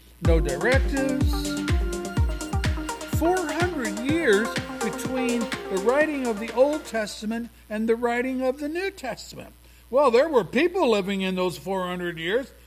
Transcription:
0.25 G1 F4 G4 F6, kick, closed hi-hat, riser
0.37 G3
0.48 G1 G3, closed hi-hat, open hi-hat
0.61 F4, closed hi-hat
0.72 G1 G3, kick, snare, clap, closed hi-hat, open hi-hat
0.85 G1 G3
0.97 G1 D4 G4, closed hi-hat, open hi-hat
1.09 G3, closed hi-hat
1.21 G3, kick, closed hi-hat
1.33 G4
1.45 G1 G3, snare, closed hi-hat, open hi-hat
1.56 G3, snare, closed hi-hat
1.68 F4, kick, snare, clap, closed hi-hat
1.80 G3, closed hi-hat
1.92 G1 G3, closed hi-hat, open hi-hat
2.05 G3, closed hi-hat
2.17 G1 A#4, kick, closed hi-hat
2.29 D#4, snare
2.41 G1 D#4, closed hi-hat, open hi-hat
2.53 G4, kick, closed hi-hat
2.64 G1 D#4, kick, snare, clap, closed hi-hat
2.77 G1 D#4
2.89 G1 A#4, closed hi-hat, open hi-hat
3.01 D#4, snare, closed hi-hat
3.13 G1 D#4, kick, closed hi-hat
3.25 A#4
3.37 G1 D#4, closed hi-hat, open hi-hat
3.49 D#4, snare, closed hi-hat
3.60 G1 G4, kick, snare, clap, closed hi-hat
3.73 D#4
3.85 G1 D#4, closed hi-hat, open hi-hat
3.97 D#4, closed hi-hat
4.08 C2 G4 C5, kick, closed hi-hat
4.21 C4
4.33 C2 C4, closed hi-hat, open hi-hat
4.45 F4, closed hi-hat
4.56 C2 C4, kick, snare, clap, closed hi-hat, open hi-hat
4.69 C2 C4
4.81 C2 G4 A#4, closed hi-hat, open hi-hat
4.93 C4, closed hi-hat
5.05 C2 C4, kick, closed hi-hat
5.17 G4
5.29 C2 C4, snare, closed hi-hat, open hi-hat
5.41 C4, snare, closed hi-hat
5.53 C2 F4 G4, kick, snare, clap, closed hi-hat
5.65 C4, closed hi-hat
5.77 C2 C4, closed hi-hat, open hi-hat
5.89 C4, closed hi-hat
6.01 A#1 F4, kick, closed hi-hat
6.13 A#3, snare
6.25 A#1 A#3, closed hi-hat, open hi-hat
6.37 D4, kick, closed hi-hat
6.49 A#1 A#3, kick, snare, clap, closed hi-hat
6.61 A#1 A#3
6.72 A#1 F4, closed hi-hat, open hi-hat
6.85 A#3, snare, closed hi-hat
6.96 A#1 A#3, kick, closed hi-hat
7.09 D4
7.21 A#1 A#3, closed hi-hat, open hi-hat
7.33 A#3, snare, closed hi-hat
7.45 C4, kick, snare, clap, closed hi-hat
7.57 A#3
7.69 A#1 A#3, closed hi-hat, open hi-hat
7.81 A#3, closed hi-hat

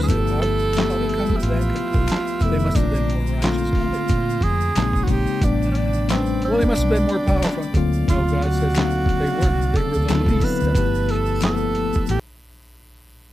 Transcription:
Already playing: F#3 C4 D4 E4 B4 E6
0.03 G#4
0.07 G1 F3 A3 B3 E4 A4 B4 E5 G5, kick, closed hi-hat, shaker
0.11 G4
0.27 shaker
0.42 A4, closed hi-hat
0.59 shaker
0.73 F3 A3 A#3 E5, finger snap, closed hi-hat, shaker
0.78 G4, snare, clap
0.83 B3
0.90 shaker
1.09 closed hi-hat
1.26 kick, shaker
1.37 E4, shaker
1.43 A1 F4, closed hi-hat
1.61 shaker
1.76 closed hi-hat
1.93 B1, kick, shaker
2.08 finger snap, snare, closed hi-hat, shaker
2.13 clap
2.27 shaker
2.40 F1 F3 A3 B3 E4, kick, closed hi-hat, shaker
2.44 E4 A4
2.59 shaker
2.75 A#1 D3 A3 A#3 C4 D4 F4 C5 A#5 D6, kick, closed hi-hat, shaker
2.95 shaker
3.10 closed hi-hat
3.27 shaker
3.42 D3 A3 A#3 C4 F4, finger snap, snare, clap, closed hi-hat, shaker
3.58 shaker
3.73 kick, open hi-hat
3.94 shaker
4.08 A#2, kick, closed hi-hat, shaker
4.30 shaker
4.41 F2 G#4, kick, closed hi-hat
4.61 shaker
4.75 A#1 C#3 G#3 A#3 C4 C#5 A#5 C6 D#6, finger snap, snare, clap, closed hi-hat, shaker
4.79 D#4
4.93 kick, shaker
5.04 F#4, kick, closed hi-hat
5.08 A#1 C#3 G#3 A#3 C4 D#4 G4, shaker
5.27 shaker
5.42 A1 C3 G3 A3 B3 D4 D5 G5 B5 D6, kick, closed hi-hat, shaker
5.62 shaker
5.72 C#4, closed hi-hat
5.78 D4
5.93 shaker
6.08 G3 A3 C4 C#4 B4, finger snap, snare, clap, closed hi-hat, shaker
6.17 D4
6.26 shaker
6.42 D4, closed hi-hat
6.61 kick, shaker
6.75 B1, closed hi-hat, shaker
6.95 shaker
7.09 closed hi-hat
7.27 C2, kick, shaker
7.42 finger snap, snare, clap, closed hi-hat, shaker
7.62 shaker
7.74 D2 D3 F#3 A#3 C4 F4 F5 D6, kick, closed hi-hat, shaker
7.93 shaker
8.08 D2 F4, kick, closed hi-hat, shaker
8.28 shaker
8.42 F#4, closed hi-hat
8.60 shaker
8.75 D3 F#3 A#3 C4 D#4, finger snap, snare, closed hi-hat, shaker
8.79 clap
8.84 F5
8.90 shaker
9.06 kick, closed hi-hat
9.26 shaker
9.41 C2, kick, closed hi-hat, shaker
9.62 shaker
9.74 A4, kick, closed hi-hat
9.94 D2, shaker
10.08 D2 D3 F#3 B3 C4 E4 B5 E6, finger snap, snare, clap, closed hi-hat, shaker
10.26 C2, kick, shaker
10.40 D3 F#3 B3 C4 B4, kick, closed hi-hat, shaker
10.45 E4
10.60 D2, shaker
10.74 G1 F3 A3 B3 E4 G4 B4 E5 A5, kick, closed hi-hat, shaker
10.95 shaker
11.09 A4, closed hi-hat
11.26 shaker
11.41 F3 A3 A#3 E4 A4, finger snap, snare, clap, closed hi-hat, shaker
11.49 B3
11.57 shaker
11.75 closed hi-hat
11.93 kick, shaker
12.06 A1, closed hi-hat, shaker
12.11 G4

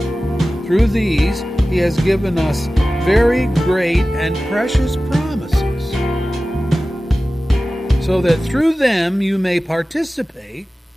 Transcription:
Already playing: C3 G3 A#3 F4
0.00 closed hi-hat
0.23 D2
0.39 snare, clap, closed hi-hat
0.79 C2, kick, closed hi-hat
1.18 C3 G3 A#3 F4, kick, closed hi-hat
1.58 C2, kick, closed hi-hat
1.97 A1, snare, clap, closed hi-hat
2.36 C#2 G3 A#3 F4, closed hi-hat
2.76 D2 D3 F3 C4 D4 F4, kick, closed hi-hat
2.80 A4
2.99 snare
3.16 kick, closed hi-hat
3.38 C2
3.56 A4, snare, clap, closed hi-hat
3.95 D2 A4, kick, clap, closed hi-hat
4.34 F3 C4 D4 A4, closed hi-hat
4.74 D2, kick, closed hi-hat
5.13 snare, clap, closed hi-hat
5.52 C2 G3 A#3 F4 G4, kick, closed hi-hat
5.90 C2 C3 G3 A#3, closed hi-hat
5.95 F4
6.33 closed hi-hat
6.54 D2
6.71 snare, clap, closed hi-hat
7.11 C2, kick, closed hi-hat
7.50 C3 G3 A#3 F4, kick, closed hi-hat
7.89 C2, kick, closed hi-hat
8.29 A1, snare, clap, closed hi-hat

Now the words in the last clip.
Through these, He has given us very great and precious promises, so that through them you may participate